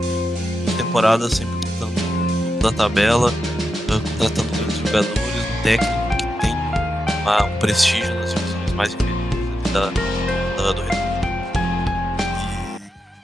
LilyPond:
<<
  \new Staff \with { instrumentName = "Electric slide guitar" } { \time 4/4 \key f \minor \tempo 4 = 94 r1 | r2. r8 c''8 | des''4 f''8 g''8 aes''8 f''8 g''8 f''8 | c''8 c''2 r4 bes'8 |
c''4 f''8 g''8 aes''8 aes''8 g''4 | }
  \new Staff \with { instrumentName = "Twelve-string acoustic guitar" } { \time 4/4 \key f \minor <f, c f aes c' f'>8 <f aes c' f'>8 <f, c f aes c' f'>8 <f aes c' f'>8 <f aes c' f'>8 <f aes c' f'>8 <f, c f aes c' f'>4 | <ees g bes ees' f'>8 <bes ees' f'>8 <ees g bes ees' f'>8 <bes ees' f'>8 <g bes ees' f'>8 <bes ees' f'>8 <ees g bes ees' f'>4 | <bes, f des' f'>4 <f c' des' f'>8 <c' des' f'>8 <ees bes ees' aes'>8 <bes ees' aes'>8 <ees bes ees' aes'>8 <f, c f aes c' g'>8~ | <f, c f aes c' g'>4 <f aes c' g'>8 <f aes c' g'>8 <f c' des' f'>8 <c' des' f'>8 <f c' des' f'>8 <f, c f aes c' g'>8~ |
<f, c f aes c' g'>4 <f aes c' g'>8 <f aes c' g'>8 <f aes c'>8 <f aes c'>8 <f aes c' g'>4 | }
  \new Staff \with { instrumentName = "Fingered electric bass" } { \clef bass \time 4/4 \key f \minor f,4. r8 f,2 | ees,2 ees,2 | bes,,8 bes,,4. ees,4. f,8~ | f,8 f,4. bes,,4. f,,8~ |
f,,8 f,,4. f,,2 | }
  \new DrumStaff \with { instrumentName = "Drums" } \drummode { \time 4/4 hho8 hho8 <hho sn>8 hho8 <hho bd>8 hho8 <hho sn>8 hho8 | <bd sn>16 sn16 sn16 sn16 sn16 sn16 sn16 sn16 <bd sn>16 sn16 sn16 sn16 sn16 sn16 sn16 sn16 | <cymc bd>4 <cymc sn>8 bd8 <cymc bd>8 bd8 <cymc sn>8 bd8 | cymc4 <cymc sn>8 bd8 <cymc bd>8 bd8 <cymc sn>16 sn16 <cymc bd>16 sn16 |
cymc4 <cymc sn>8 bd8 <cymc bd>8 bd8 <cymc sn>4 | }
>>